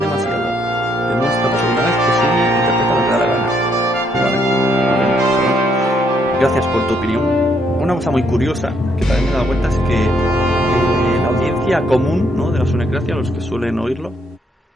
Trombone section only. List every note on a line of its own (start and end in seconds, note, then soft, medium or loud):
0.00 0.20 D#3 loud
0.00 0.20 G3 loud
0.23 4.10 D3 loud
0.23 4.10 F3 loud
4.13 8.53 C3 loud
4.13 8.49 F3 loud
9.03 13.30 C3 loud
9.03 13.30 F3 loud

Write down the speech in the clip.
demasiado. Demuestra por segunda vez que Sune interpreta lo que da la gana. Vale, muy bien, chaval. Gracias por tu opinión. Una cosa muy curiosa que también me he dado cuenta es que eh, la audiencia común ¿no? de la Sunecracia, los que suelen oírlo,